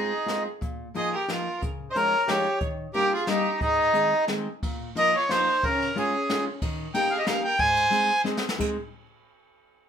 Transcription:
0.00 0.11 G#3 soft
0.00 0.11 C4 medium
0.00 0.11 D#4 medium
0.00 0.43 D#4 medium
0.00 0.11 F4 medium
0.00 0.43 G#4 medium
0.26 0.46 G#3 medium
0.26 0.46 C4 soft
0.26 0.46 D#4 soft
0.26 0.46 F4 medium
0.26 snare soft
0.26 closed hi-hat soft
0.61 0.87 A#2 medium
0.61 kick medium
0.61 closed hi-hat soft
0.94 1.14 F3 medium
0.94 1.13 A#3 medium
0.94 1.14 D#4 medium
0.94 1.14 F4 medium
0.94 1.15 G#4 medium
0.94 1.13 D#5 medium
0.94 closed hi-hat soft
1.14 1.30 G4 medium
1.14 1.28 A#4 medium
1.28 1.47 F3 soft
1.28 1.47 A#3 soft
1.28 1.47 D#4 soft
1.28 1.47 F4 medium
1.28 1.62 F4 medium
1.28 1.60 A#4 medium
1.28 snare soft
1.28 closed hi-hat soft
1.61 1.87 C#3 medium
1.61 kick medium
1.61 closed hi-hat soft
1.91 1.97 C5 medium
1.91 1.95 D#5 medium
1.95 2.13 F3 medium
1.95 2.13 G#3 soft
1.95 2.14 C#4 soft
1.95 2.14 D#4 medium
1.95 2.30 A#4 loud
1.95 2.26 C#5 medium
1.95 closed hi-hat medium
2.28 2.46 F3 medium
2.28 2.46 G#3 soft
2.28 2.47 C#4 soft
2.28 2.46 D#4 medium
2.28 2.59 G4 medium
2.28 2.59 C#5 medium
2.28 snare medium
2.28 closed hi-hat soft
2.61 2.86 D#3 medium
2.61 kick medium
2.61 closed hi-hat soft
2.94 3.13 G3 medium
2.94 3.13 A#3 medium
2.94 3.13 C#4 medium
2.94 3.13 D#4 medium
2.94 3.13 G4 loud
2.94 3.11 A#4 medium
2.94 closed hi-hat soft
3.13 3.28 F4 medium
3.13 3.28 G#4 medium
3.27 3.46 G3 medium
3.27 3.46 A#3 medium
3.27 3.46 C#4 medium
3.27 3.46 D#4 medium
3.27 3.60 D#4 medium
3.27 3.59 G4 medium
3.27 snare medium
3.27 closed hi-hat soft
3.60 3.86 G#2 medium
3.60 4.25 D#4 loud
3.60 4.25 G#4 medium
3.60 kick medium
3.60 closed hi-hat soft
3.93 4.12 D#3 medium
3.93 4.12 G#3 soft
3.93 4.12 C4 medium
3.93 4.12 D#4 medium
3.93 closed hi-hat soft
4.27 4.47 D#3 medium
4.27 4.47 G#3 medium
4.27 4.47 C4 medium
4.27 4.47 D#4 medium
4.27 snare medium
4.27 closed hi-hat soft
4.63 4.88 A#2 medium
4.63 kick medium
4.63 ride soft
4.95 5.14 F3 medium
4.95 5.14 A#3 medium
4.95 5.14 D#4 medium
4.95 5.14 F4 medium
4.95 5.14 A#4 medium
4.95 5.16 D#5 loud
4.95 ride soft
5.16 5.30 F4 medium
5.16 5.31 C#5 medium
5.29 5.48 F3 soft
5.29 5.48 A#3 soft
5.29 5.48 D#4 medium
5.29 5.61 D#4 medium
5.29 5.48 F4 medium
5.29 5.64 C5 medium
5.29 snare medium
5.29 ride soft
5.63 5.88 C#3 medium
5.63 5.94 C#4 medium
5.63 5.98 A#4 loud
5.63 kick medium
5.63 ride soft
5.82 ride soft
5.95 6.14 G#3 medium
5.95 6.14 C#4 medium
5.95 6.43 C#4 medium
5.95 6.14 D#4 medium
5.95 6.14 F4 medium
5.95 6.45 G#4 medium
5.95 ride soft
6.29 6.47 G#3 medium
6.29 6.47 C#4 medium
6.29 6.47 D#4 soft
6.29 6.47 F4 medium
6.29 snare medium
6.29 ride soft
6.62 6.87 D#3 medium
6.62 kick medium
6.62 ride soft
6.94 7.12 A#3 medium
6.94 7.12 C#4 medium
6.94 7.12 D#4 medium
6.94 7.12 G4 medium
6.94 7.11 A#4 medium
6.94 7.13 G5 loud
6.94 ride medium
7.11 7.18 G#4 medium
7.11 7.19 F5 medium
7.19 7.26 G4 medium
7.19 7.26 D#5 medium
7.26 7.45 A#3 medium
7.26 7.45 C#4 medium
7.26 7.45 D#4 medium
7.26 7.45 G4 medium
7.26 7.43 A#4 medium
7.26 7.43 F5 medium
7.26 snare medium
7.26 ride soft
7.44 7.59 A#4 medium
7.44 7.60 G5 medium
7.59 7.84 G#2 medium
7.59 8.22 C5 medium
7.59 8.22 G#5 loud
7.59 kick medium
7.59 ride soft
7.77 ride soft
7.90 8.10 G#3 medium
7.90 8.10 C4 medium
7.90 8.10 D#4 medium
7.90 8.10 G#4 medium
7.90 ride soft
8.24 8.43 G#3 medium
8.24 8.44 C4 medium
8.24 8.44 D#4 medium
8.24 8.44 G#4 medium
8.24 snare soft
8.37 snare medium
8.49 snare medium
8.58 8.76 G#3 medium
8.58 8.76 C4 medium
8.58 8.76 D#4 medium
8.58 8.76 G#4 medium
8.58 kick medium
8.58 crash medium

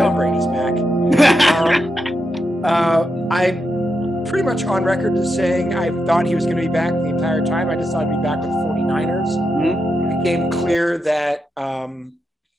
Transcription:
0.00 2.02 F2 medium
0.00 2.02 C3 medium
0.00 2.04 F3 medium
0.00 4.76 A#3 medium
0.00 10.75 F4 medium
0.00 4.34 D#5 medium
2.03 10.75 F2 medium
2.03 10.75 C3 medium
2.03 10.75 G#3 medium
2.03 10.75 F5 medium
3.55 10.75 C5 medium

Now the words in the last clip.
Tom Brady's back. uh, uh, I'm pretty much on record as saying I thought he was going to be back the entire time. I just thought he'd be back with 49ers. Mm-hmm. It became clear that um,